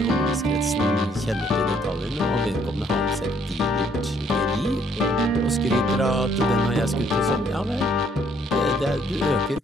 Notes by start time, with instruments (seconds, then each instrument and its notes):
0.09 fingered electric bass D2, clean electric guitar C4, transistor combo organ D4 F#4 C5, high conga, short guiro
0.26 short guiro
0.44 fingered electric bass D2, clean electric guitar D4, high conga, low conga, long guiro
0.79 fingered electric bass F#2, transistor combo organ D4 F#4 C5, high conga, short guiro
0.97 short guiro
1.14 fingered electric bass A1, high conga, low conga, long guiro
1.32 transistor combo organ G5
1.41 transistor combo organ F#5
1.50 fingered electric bass A1, transistor combo organ D4 F#4 A4 D5, high conga, low conga, short guiro
1.67 transistor combo organ C5, short guiro
1.84 fingered electric bass G1, cowbell, high conga, long guiro
2.19 fingered electric bass A#1, transistor combo organ D4 G4 A#4, cowbell, high conga, short guiro
2.37 short guiro
2.54 fingered electric bass D2, cowbell, high conga, low conga, long guiro
2.89 fingered electric bass G1, transistor combo organ D4 G4 A#4, cowbell, high conga, low timbale, short guiro
3.07 short guiro
3.24 fingered electric bass G1, cowbell, high conga, low conga, long guiro
3.59 fingered electric bass A#1, transistor combo organ D4 G4 A#4, cowbell, high conga, short guiro
3.78 short guiro
3.94 fingered electric bass D2, cowbell, high conga, low conga, long guiro
4.30 fingered electric bass G1, transistor combo organ D4 G4 C5, cowbell, high conga, low conga, low timbale, short guiro
4.48 short guiro
4.65 fingered electric bass G1, cowbell, high conga, long guiro
5.00 fingered electric bass A#1, transistor combo organ D4 G4 A4, clean electric guitar D4, cowbell, high conga, short guiro
5.18 clean electric guitar A#3, short guiro
5.35 fingered electric bass D2, cowbell, high conga, low conga, long guiro
5.70 fingered electric bass G1, clean electric guitar A3, transistor combo organ D4 G4 C5, cowbell, high conga, low timbale, short guiro
5.88 clean electric guitar G3, short guiro
6.05 fingered electric bass G1, cowbell, high conga, long guiro
6.40 fingered electric bass A#1, transistor combo organ D4 G4 A#4, cowbell, high conga, high timbale, short guiro
6.58 short guiro
6.75 fingered electric bass D2, cowbell, high conga, low conga, high timbale, long guiro
6.93 low timbale
7.10 fingered electric bass A1, transistor combo organ D4 G4 A4, cowbell, high conga, short guiro
7.28 fingered electric bass G1, low timbale, short guiro
7.45 fingered electric bass G1, cowbell, high conga, long guiro
7.80 transistor combo organ D4 G4 A#4, cowbell, high conga, short guiro
7.98 short guiro
8.15 fingered electric bass D2, cowbell, high conga, low conga, long guiro
8.51 fingered electric bass A#1, transistor combo organ D4 G4 C5, cowbell, high conga, low timbale, short guiro
8.69 short guiro
8.86 fingered electric bass G1, cowbell, high conga, low conga, long guiro
9.21 transistor combo organ D4 G4 A#4, cowbell, high conga, short guiro
9.39 short guiro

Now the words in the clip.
omgangskretsen kjenner til detaljene, og vedkommende har med seg et digert gevir, ja. og skryter av at den har jeg skutt og sånn, ja vel, det, det, du øker